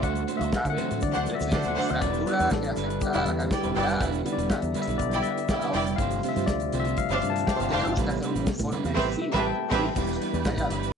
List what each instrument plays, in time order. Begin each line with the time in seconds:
Already playing: tonewheel organ C4
0.02 fingered electric bass D2, tonewheel organ D3 A3 F#4, clean electric guitar A3 D4 F#4 C5, tine electric piano F#5, kick, closed hi-hat, muted conga, shaker
0.14 closed hi-hat, high conga, shaker
0.27 clean electric guitar A3 D4 F#4 C5, closed hi-hat, shaker
0.37 fingered electric bass D2, clean electric guitar F#4 C5, tine electric piano E5, closed hi-hat, high conga
0.41 clean electric guitar A3 D4, shaker
0.52 muted clean electric guitar stroke, kick, snare, shaker
0.65 fingered electric bass D3, muted clean electric guitar stroke, kick, closed hi-hat, shaker
0.70 tine electric piano F#5
0.77 tine electric piano E3 F#3 C4, clean electric guitar A3 D4 F#4 C5, closed hi-hat, low conga, shaker
0.90 fingered electric bass A2, clean electric guitar A3 D4 F#4 C5, snare, closed hi-hat, shaker
1.01 fingered electric bass D3, tine electric piano D5, muted clean electric guitar stroke, kick, closed hi-hat, muted conga, high conga, shaker
1.13 fingered electric bass D2, string section D4 C5 F#5, muted clean electric guitar stroke, closed hi-hat, shaker
1.26 closed hi-hat, high conga, shaker
1.35 tine electric piano E5
1.39 fingered electric bass D2, muted clean electric guitar stroke, closed hi-hat, shaker
1.51 fingered electric bass D3, string section D4 C5 F#5, muted clean electric guitar stroke, kick, snare, shaker
1.63 fingered electric bass D2, clean electric guitar D4 F#4 C5, closed hi-hat, high conga, shaker
1.67 clean electric guitar A3, tine electric piano F#5
1.76 clean electric guitar A3 D4 F#4 C5, string section D4 C5 F#5, open hi-hat, low conga
1.88 fingered electric bass D2, muted clean electric guitar stroke, closed hi-hat, shaker
1.99 fingered electric bass E1, tine electric piano D3 G3 B3 D5, tonewheel organ G3 E4, clean electric guitar G3 D4, kick, closed hi-hat, muted conga, shaker
2.03 tonewheel organ B3, clean electric guitar E4 B4
2.14 closed hi-hat, high conga, shaker
2.26 clean electric guitar G3 D4 E4 B4, tine electric piano B4, closed hi-hat, shaker
2.39 fingered electric bass E2, clean electric guitar G3 D4 E4 B4, closed hi-hat, high conga, shaker
2.50 fingered electric bass A1, tine electric piano A4, kick, snare, shaker
2.63 muted clean electric guitar stroke, closed hi-hat, shaker
2.76 fingered electric bass G1, clean electric guitar G3 D4 E4 B4, closed hi-hat, low conga, shaker
2.86 clean electric guitar E4 B4, tine electric piano B4
2.90 clean electric guitar G3 D4, closed hi-hat, shaker
3.01 tine electric piano D3 G3 B3 G4, muted clean electric guitar stroke, kick, closed hi-hat, muted conga, high conga, shaker
3.14 fingered electric bass E1, string section E4 D5 G5, muted clean electric guitar stroke, closed hi-hat, shaker
3.25 fingered electric bass E2, closed hi-hat, muted conga, high conga, shaker
3.40 muted clean electric guitar stroke, closed hi-hat, shaker
3.51 string section E4 D5 G5, muted clean electric guitar stroke, kick, snare, shaker
3.63 fingered electric bass E1, clean electric guitar G3 D4 E4 B4, closed hi-hat, high conga, shaker
3.75 fingered electric bass G1, clean electric guitar G3 D4 E4 B4, string section E4 D5 G5, tine electric piano B4, open hi-hat, low conga
3.88 fingered electric bass F1, muted clean electric guitar stroke, closed hi-hat, shaker
4.01 fingered electric bass E1, clean electric guitar G3 D4 E4 B4, kick, closed hi-hat, shaker
4.12 closed hi-hat, high conga, shaker
4.25 tine electric piano D3 G3 B3, clean electric guitar G3 D4 E4 B4, closed hi-hat, shaker
4.33 tine electric piano D5
4.37 fingered electric bass E1, clean electric guitar G3 D4 E4 B4, closed hi-hat, high conga, shaker
4.50 tine electric piano E5, muted clean electric guitar stroke, kick, snare, shaker
4.62 fingered electric bass E2, muted clean electric guitar stroke, closed hi-hat, shaker
4.74 clean electric guitar G3 D4 E4 B4, closed hi-hat, muted conga, low conga, shaker
4.82 tine electric piano E5
4.87 fingered electric bass B1, clean electric guitar G3 D4 E4 B4, snare, closed hi-hat, shaker
4.98 fingered electric bass B1, tine electric piano D5, kick, closed hi-hat, high conga, shaker
5.11 string section E4 D5 G5, muted clean electric guitar stroke, closed hi-hat, shaker
5.23 tine electric piano E5, closed hi-hat, high conga, shaker
5.38 muted clean electric guitar stroke, closed hi-hat, shaker
5.48 string section E4 D5 G5, muted clean electric guitar stroke, kick, snare, shaker
5.61 clean electric guitar G3 D4 E4 B4, closed hi-hat, high conga, shaker
5.72 fingered electric bass F1, clean electric guitar G3 D4 E4 B4, string section E4 D5 G5, tine electric piano G5, open hi-hat, muted conga, low conga
5.87 muted clean electric guitar stroke, closed hi-hat, shaker
5.96 fingered electric bass G1, tine electric piano C3 F3 A3 F5, tonewheel organ D3 C4 F4, kick, closed hi-hat, muted conga, shaker
6.01 clean electric guitar C4 F4 G4 C5
6.10 closed hi-hat, high conga, shaker
6.23 clean electric guitar C4 F4 G4 C5, closed hi-hat, muted conga, shaker
6.28 tine electric piano E5
6.36 fingered electric bass G2, clean electric guitar C4 F4 G4 C5, closed hi-hat, high conga, shaker
6.46 fingered electric bass D2, tine electric piano D5, muted clean electric guitar stroke, kick, snare, muted conga, shaker
6.60 muted clean electric guitar stroke, closed hi-hat, shaker
6.72 fingered electric bass C2, tine electric piano C3 F3 A3, clean electric guitar C4 F4 G4 C5, closed hi-hat, muted conga, low conga, shaker
6.80 tine electric piano E5
6.84 clean electric guitar C4 F4 G4 C5, snare, closed hi-hat, shaker
6.97 tine electric piano F5, muted clean electric guitar stroke, kick, closed hi-hat, high conga, shaker
7.09 fingered electric bass G1, string section D4 C5 F5, muted clean electric guitar stroke, closed hi-hat, shaker
7.14 tine electric piano F5
7.22 fingered electric bass G2, closed hi-hat, high conga, shaker
7.30 tine electric piano A5
7.36 muted clean electric guitar stroke, closed hi-hat, shaker
7.47 string section D4 C5 F5, tine electric piano G5, muted clean electric guitar stroke, kick, snare, shaker
7.60 fingered electric bass G1, clean electric guitar C4 F4 G4 C5, closed hi-hat, high conga, shaker
7.72 fingered electric bass F1, clean electric guitar C4 F4 G4 C5, string section D4 C5 F5, open hi-hat, muted conga, low conga
7.85 fingered electric bass G1, muted clean electric guitar stroke, closed hi-hat, shaker
7.96 fingered electric bass A1, tine electric piano C3 G3 B3, tonewheel organ C3 A3 B3 G4, clean electric guitar G3 C4 E4 B4, kick, closed hi-hat, muted conga, shaker
8.09 closed hi-hat, high conga, shaker
8.23 clean electric guitar G3 C4 E4 B4, closed hi-hat, shaker
8.34 fingered electric bass A1, clean electric guitar G3 C4 E4 B4, closed hi-hat, high conga, shaker
8.46 kick, snare, shaker
8.59 fingered electric bass A2, muted clean electric guitar stroke, kick, closed hi-hat, shaker
8.71 clean electric guitar G3 C4 E4 B4, closed hi-hat, muted conga, low conga, shaker
8.84 fingered electric bass E2, clean electric guitar G3 C4 E4 B4, snare, closed hi-hat, shaker
8.95 fingered electric bass A1, string section C4 B4 E5, horn section C4 E4 G4 C5, clean electric guitar E4 B4, kick, snare, crash
8.99 clean electric guitar G3 C4
9.22 tine electric piano E5
9.33 fingered electric bass A1, clean electric guitar G3 C4 E4 B4, horn section B3 E4 G4 B4, string section C4 B4 E5, kick, snare
9.39 tine electric piano A5
9.47 tine electric piano G5
9.70 fingered electric bass A1, clean electric guitar G3 C4 E4 B4, horn section B3 E4 G4 B4, string section C4 B4 E5, kick, snare, crash
9.94 fingered electric bass E1, tine electric piano E3 G3 B3 D4 G4, clean electric guitar G3 D4 E4, tonewheel organ E4 B4 D5 G5, string section B4 B5, kick, crash, muted conga, shaker
9.98 clean electric guitar B4
10.07 closed hi-hat, high conga, shaker
10.21 clean electric guitar G3 D4 E4 B4, closed hi-hat, muted conga
10.33 fingered electric bass E2, clean electric guitar G3 D4 E4 B4, closed hi-hat, high conga, shaker
10.45 fingered electric bass A1, muted clean electric guitar stroke, kick, snare, shaker
10.58 muted clean electric guitar stroke, kick, closed hi-hat, high conga, shaker
10.70 fingered electric bass G1, clean electric guitar G3 D4 E4 B4, closed hi-hat, muted conga, low conga
10.83 clean electric guitar G3 D4 E4 B4, closed hi-hat, shaker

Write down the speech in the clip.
no cabe el hecho de decir fractura que afecta a la cabeza humeral y tal, ya está, venga, a la otra. Entonces, ¿por qué tenemos que hacer un informe fino, entre comillas, y detallado?